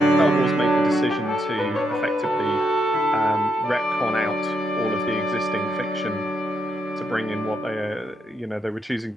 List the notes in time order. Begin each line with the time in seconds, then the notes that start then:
Already playing: D3 F#3 D4 D5
0.25 D3
0.59 F#3 D4
0.92 D3 F#4
1.10 G4
1.26 A4 F#5
1.59 A2 D4 B4
1.75 C#5
1.89 B4 F#5
2.24 D3 F#4 A4
2.60 G5
2.94 D3 E4
3.31 G5
3.69 D3 F#3 D4 D5